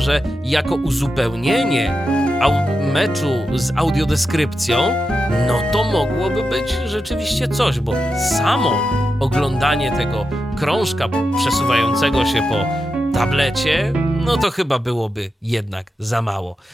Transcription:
0.00 0.19 C2 medium
0.00 0.21 D#3 medium
0.00 0.17 F#3 medium
0.00 0.18 F#4 medium
0.00 0.21 D#5 medium
0.24 0.63 F2 medium
0.24 0.58 D#4 medium
0.24 0.58 D#5 medium
0.64 0.84 B1 medium
0.64 0.98 C#4 medium
0.64 0.98 C#5 medium
0.86 1.80 A#1 medium
1.05 1.38 F3 medium
1.05 1.39 F4 medium
1.46 1.79 C#3 medium
1.46 1.86 F3 medium
1.46 1.79 C#4 medium
1.46 1.88 F5 medium
1.85 2.43 F2 medium
1.85 2.03 F3 medium
1.85 2.06 G3 medium
1.85 2.03 F4 medium
1.85 2.08 G5 medium
2.05 2.23 C#3 medium
2.05 2.26 G#3 medium
2.05 2.23 C#4 medium
2.05 2.28 G#5 medium
2.25 2.67 F3 medium
2.25 2.60 F3 medium
2.25 2.60 F4 medium
2.25 2.68 F5 medium
2.47 3.42 G2 medium
2.65 3.47 D#3 medium
2.65 2.83 G3 medium
2.65 2.84 G4 medium
2.65 3.48 D#5 medium
2.87 3.04 C#3 medium
2.87 3.04 C#4 medium
3.07 3.40 F3 medium
3.07 3.41 F4 medium
3.48 4.04 C2 medium
3.48 3.81 C4 medium
3.48 3.81 C5 medium
3.88 4.21 G3 medium
3.88 4.21 G4 medium
4.08 5.03 F2 medium
4.29 4.62 G#3 medium
4.29 4.62 G#4 medium
4.69 5.02 F3 medium
4.69 5.11 F3 medium
4.69 5.02 F4 medium
4.69 5.11 F5 loud
5.09 5.65 C2 medium
5.09 5.29 G3 medium
5.09 5.26 G#3 medium
5.09 5.26 G#4 medium
5.09 5.30 G5 loud
5.29 5.91 D#3 medium
5.29 5.46 F3 medium
5.29 5.46 F4 medium
5.29 5.93 D#5 medium
5.49 5.82 G#3 medium
5.49 5.83 G#4 medium
5.69 6.64 G#1 medium
5.89 7.30 C3 medium
5.89 6.06 D#4 medium
5.89 7.31 C5 medium
5.89 6.06 D#5 medium
6.10 6.26 F#3 medium
6.10 6.26 F#4 medium
6.30 6.63 C4 medium
6.30 6.63 C5 medium
6.70 7.08 D#2 medium
6.70 7.03 F#4 medium
6.70 7.03 F#5 medium
7.10 7.29 D#2 medium
7.10 7.43 D#4 medium
7.10 7.43 D#5 medium
7.30 8.25 C#2 medium
7.51 7.67 G#3 medium
7.51 7.67 G#4 medium
7.91 8.12 E3 medium
7.91 8.24 B3 medium
7.91 8.24 B4 medium
7.91 8.13 E5 medium
8.11 8.30 F#3 medium
8.11 8.32 F#5 medium
8.31 8.87 G#1 medium
8.31 8.50 G#3 medium
8.31 8.64 E4 medium
8.31 8.64 E5 medium
8.31 8.50 G#5 loud
8.51 9.08 B3 loud
8.51 9.08 B5 loud
8.71 8.88 G#3 medium
8.71 8.88 G#4 medium
8.91 9.86 G#1 medium
8.91 9.24 B3 medium
8.91 9.24 B4 medium
9.31 9.64 F#3 medium
9.31 9.41 F#3 medium
9.31 9.65 F#4 medium
9.31 9.39 F#5 medium
9.52 10.28 G#3 medium
9.52 10.29 G#5 medium
9.71 9.88 D4 medium
9.71 9.88 D5 medium
9.91 10.48 C#2 medium
9.91 10.24 F3 medium
9.91 10.25 F4 medium
10.31 10.65 G#3 medium
10.31 10.65 G#4 medium
10.52 11.47 F#2 medium
10.72 11.05 F#3 medium
10.72 11.05 F#4 medium
11.12 11.21 A3 medium
11.12 11.45 C#4 medium
11.12 11.45 C#5 medium
11.12 11.19 A5 medium
11.33 11.53 B3 medium
11.33 11.55 B5 medium
11.52 12.09 F#2 medium
11.52 12.11 C#4 medium
11.52 11.86 F#4 medium
11.52 11.86 F#5 medium
11.52 12.12 C#6 loud
11.93 12.09 A3 medium
11.93 12.10 A4 medium
12.11 13.07 D#2 medium
12.11 12.31 A3 medium
12.11 12.46 C#4 medium
12.11 12.46 C#5 medium
12.11 12.31 A5 medium
12.32 12.54 G#3 medium
12.32 12.55 G#5 medium
12.52 12.86 D#3 medium
12.52 12.93 F3 medium
12.52 12.86 F4 medium
12.52 12.93 F5 medium
12.93 13.10 C#4 medium
12.93 13.10 C#5 medium
13.13 13.70 G#1 medium
13.13 13.51 F#3 medium
13.13 13.47 F#3 medium
13.13 13.47 F#4 medium
13.13 13.51 F#5 medium
13.55 13.87 C4 medium
13.55 13.87 C5 medium
13.74 14.44 C#2 medium
13.95 14.27 E3 medium
13.95 14.27 E4 medium
14.34 14.44 A3 medium
14.34 14.44 B3 medium
14.34 14.44 B4 medium
14.34 14.44 A5 medium

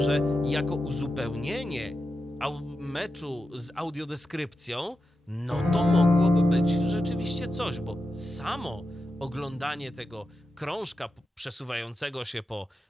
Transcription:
0.00 3.17 D2 soft
0.00 3.17 D3 soft
0.00 3.18 A3 soft
0.00 3.19 C4 soft
0.00 1.82 D4 soft
0.00 3.20 F4 soft
0.00 3.21 G4 medium
0.00 2.72 A4 medium
0.00 3.21 B4 medium
0.00 2.73 C5 medium
0.00 3.20 D5 medium
0.00 1.41 F5 medium
5.50 9.40 D2 medium
5.58 9.48 A2 soft
5.65 9.47 F3 soft
5.72 9.53 A3 soft
5.79 9.60 D4 medium
5.87 9.68 F4 medium

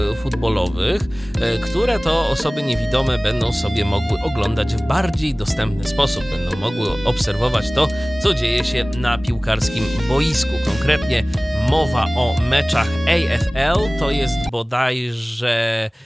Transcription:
0.00 0.97 A#1 medium
0.00 0.32 G3 medium
0.00 0.33 A#3 medium
0.00 0.33 C4 medium
0.00 0.33 D#4 medium
0.00 1.36 G4 medium
0.00 0.28 C5 medium
0.31 0.98 G3 medium
0.31 0.98 A#3 medium
0.31 0.98 C4 medium
0.31 0.99 D#4 medium
0.31 0.99 F4 medium
0.31 cross-stick loud
0.31 closed hi-hat medium
0.66 closed hi-hat medium
1.00 1.32 G1 medium
1.00 kick medium
1.00 closed hi-hat soft
1.34 2.00 G#1 medium
1.34 2.01 F3 medium
1.34 2.02 A#3 medium
1.34 2.02 C4 medium
1.34 2.02 D#4 medium
1.34 1.43 G4 medium
1.34 2.07 C5 medium
1.34 kick medium
1.34 closed hi-hat medium
1.44 2.06 G#4 medium
1.70 closed hi-hat soft
2.03 2.35 G1 medium
2.03 2.37 C#5 medium
2.03 closed hi-hat soft
2.38 2.46 G#1 soft
2.38 3.04 F3 medium
2.38 3.04 A#3 medium
2.38 3.05 C4 medium
2.38 3.05 D#4 medium
2.38 3.05 A#4 medium
2.38 cross-stick loud
2.38 closed hi-hat medium
2.43 3.45 D#5 medium
2.73 3.38 G#1 medium
2.73 closed hi-hat soft
3.07 kick medium
3.07 closed hi-hat soft
3.41 4.07 D#2 medium
3.41 4.07 F3 medium
3.41 4.08 A#3 medium
3.41 4.08 C#4 medium
3.41 4.08 D#4 medium
3.41 4.09 G#4 medium
3.41 kick loud
3.41 closed hi-hat medium
3.45 5.12 F5 medium
3.77 closed hi-hat soft
4.09 5.10 C#2 medium
4.09 kick medium
4.09 closed hi-hat soft
4.44 5.11 F3 medium
4.44 5.12 A#3 medium
4.44 5.12 C#4 medium
4.44 5.12 D#4 medium
4.44 cross-stick loud
4.44 closed hi-hat medium
4.48 4.53 G4 medium
4.54 5.16 G#4 medium
4.78 closed hi-hat medium
5.13 5.45 F1 medium
5.13 kick medium
5.13 closed hi-hat soft
5.48 6.13 G1 medium
5.48 6.16 D#3 medium
5.48 6.15 F3 medium
5.48 6.15 B3 medium
5.48 6.15 D4 medium
5.48 6.16 G4 medium
5.48 5.59 E5 medium
5.48 kick medium
5.48 closed hi-hat medium
5.83 6.20 D5 medium
5.83 closed hi-hat soft
6.16 6.49 F1 medium
6.16 closed hi-hat soft
6.20 6.51 C5 medium
6.51 6.60 G1 soft
6.51 7.18 F3 medium
6.51 7.18 B3 soft
6.51 7.19 D4 medium
6.51 7.19 D#4 medium
6.51 7.19 G4 medium
6.51 7.18 B4 medium
6.51 cross-stick loud
6.51 closed hi-hat medium
6.86 7.52 G1 medium
6.86 closed hi-hat medium
7.20 kick medium
7.20 closed hi-hat soft
7.24 7.58 D5 medium
7.54 8.20 C2 medium
7.54 8.21 G3 medium
7.54 8.22 A#3 medium
7.54 8.22 C4 medium
7.54 7.62 D4 medium
7.54 8.23 G4 medium
7.54 kick medium
7.54 closed hi-hat medium
7.59 8.91 D#5 medium
7.63 8.26 D#4 medium
7.90 closed hi-hat soft
8.24 9.24 A#1 medium
8.24 kick medium
8.24 closed hi-hat soft
8.58 9.25 G3 medium
8.58 9.25 A#3 medium
8.58 9.26 C4 medium
8.58 9.26 D#4 medium
8.58 9.26 G4 medium
8.58 cross-stick loud
8.58 closed hi-hat medium
8.93 closed hi-hat medium
9.27 9.59 G1 medium
9.27 kick medium
9.27 closed hi-hat soft
9.62 10.27 G#1 loud
9.62 10.28 F3 medium
9.62 10.28 A#3 medium
9.62 10.29 C4 medium
9.62 10.29 D#4 medium
9.62 10.29 G#4 medium
9.62 9.95 C5 medium
9.62 kick loud
9.62 closed hi-hat medium
9.62 crash medium
9.99 10.30 A#4 medium
10.30 10.97 C2 medium
10.30 closed hi-hat medium
10.34 10.68 C5 medium
10.65 11.32 C3 medium
10.65 11.31 F3 medium
10.65 11.32 A#3 medium
10.65 11.33 D#4 medium
10.65 11.33 G#4 medium
10.65 snare loud
10.65 closed hi-hat medium
10.69 11.03 C#5 medium
11.01 11.32 C#2 medium
11.01 11.12 D#5 medium
11.34 11.71 C#2 loud
11.34 12.01 D#5 medium
11.34 kick loud
11.34 closed hi-hat medium
11.68 13.37 D#2 medium
11.68 12.35 F3 medium
11.68 12.35 A#3 medium
11.68 12.36 C#4 medium
11.68 12.36 D#4 medium
11.68 11.76 G4 medium
11.68 kick loud
11.68 closed hi-hat medium
11.77 12.39 G#4 medium
12.06 12.37 F5 loud
12.37 12.71 D#5 medium
12.37 kick loud
12.37 closed hi-hat medium
12.71 13.38 F3 medium
12.71 13.39 A#3 medium
12.71 13.39 C#4 medium
12.71 13.39 D#4 medium
12.71 13.40 G#4 medium
12.71 snare loud
12.71 closed hi-hat medium
12.76 13.48 C#5 loud
13.41 13.73 F1 medium
13.41 kick loud
13.41 closed hi-hat medium
13.75 14.41 G1 loud
13.75 14.43 D#3 medium
13.75 14.42 F3 medium
13.75 14.42 B3 medium
13.75 14.42 D4 medium
13.75 13.83 F#4 medium
13.75 14.09 E5 medium
13.75 kick loud
13.75 closed hi-hat medium
13.85 14.47 G4 loud
14.14 14.44 F5 loud
14.44 14.49 A1 medium
14.44 closed hi-hat medium

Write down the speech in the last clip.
futbolowych, które to osoby niewidome będą sobie mogły oglądać w bardziej dostępny sposób, będą mogły obserwować to, co dzieje się na piłkarskim boisku. Konkretnie mowa o meczach AFL, to jest bodajże